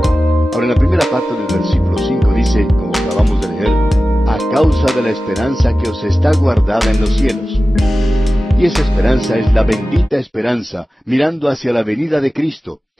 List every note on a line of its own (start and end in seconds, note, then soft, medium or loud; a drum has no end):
0.03 0.45 D#2 loud
0.03 0.97 D#4 medium
0.03 0.96 C5 loud
0.03 kick loud
0.03 closed hi-hat medium
0.53 closed hi-hat medium
0.76 0.97 F2 medium
0.76 kick medium
1.00 1.49 D4 medium
1.00 1.93 A#4 loud
1.00 clap loud
1.00 closed hi-hat medium
1.49 1.59 F2 soft
1.49 2.13 F3 medium
1.49 2.14 G3 soft
1.49 2.14 D4 medium
1.49 closed hi-hat medium
1.73 1.93 F2 medium
1.73 kick medium
1.96 2.08 A#1 soft
1.96 2.91 A#3 medium
1.96 2.90 G4 medium
1.96 closed hi-hat medium
2.22 2.62 A#1 medium
2.22 kick medium
2.46 closed hi-hat medium
2.70 kick medium
2.93 3.04 G#1 soft
2.93 3.63 A#3 medium
2.93 3.69 G4 medium
2.93 clap loud
2.93 closed hi-hat medium
3.11 closed hi-hat medium
3.19 3.39 G#1 medium
3.19 kick medium
3.27 closed hi-hat soft
3.42 closed hi-hat medium
3.66 3.87 G#1 medium
3.66 3.91 D#4 medium
3.66 4.41 A#4 medium
3.91 4.32 A#1 loud
3.91 4.56 G#3 medium
3.91 4.56 C4 soft
3.91 4.40 D#4 medium
3.91 kick loud
3.91 closed hi-hat medium
4.39 6.78 D#4 medium
4.39 6.77 C5 medium
4.39 closed hi-hat medium
4.56 closed hi-hat soft
4.64 4.84 D#2 medium
4.64 kick medium
4.72 closed hi-hat soft
4.89 clap loud
4.89 closed hi-hat medium
5.36 5.46 D#2 soft
5.36 closed hi-hat medium
5.60 5.80 D#2 medium
5.60 kick medium
5.85 5.95 F2 soft
5.85 closed hi-hat medium
6.09 6.50 F2 medium
6.33 closed hi-hat medium
6.57 kick medium
6.82 7.02 F#1 loud
6.82 7.74 G#3 medium
6.82 7.75 A3 soft
6.82 7.75 E4 medium
6.82 clap loud
6.82 closed hi-hat medium
6.94 closed hi-hat medium
7.06 7.26 F#1 medium
7.06 closed hi-hat medium
7.18 closed hi-hat medium
7.29 closed hi-hat medium
7.54 7.75 F#1 medium
7.75 8.39 F1 loud
7.75 10.09 C3 medium
7.75 10.09 F3 medium
7.75 10.09 G#3 medium
7.75 10.09 C4 medium
7.75 10.09 D#4 medium
7.75 kick loud
7.75 closed hi-hat medium
7.75 crash medium
7.80 10.09 D#4 medium
7.80 10.09 G4 medium
8.27 closed hi-hat medium
8.51 kick medium
8.75 9.16 G1 loud
8.75 clap loud
8.75 closed hi-hat medium
9.23 closed hi-hat medium
9.47 9.68 G#1 medium
9.47 kick medium
9.72 cross-stick medium
9.72 closed hi-hat medium
9.96 kick medium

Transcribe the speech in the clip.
Ahora, en la primera parte del versículo cinco dice, como acabamos de leer, a causa de la esperanza que os está guardada en los cielos. Y esa esperanza es la bendita esperanza, mirando hacia la venida de Cristo,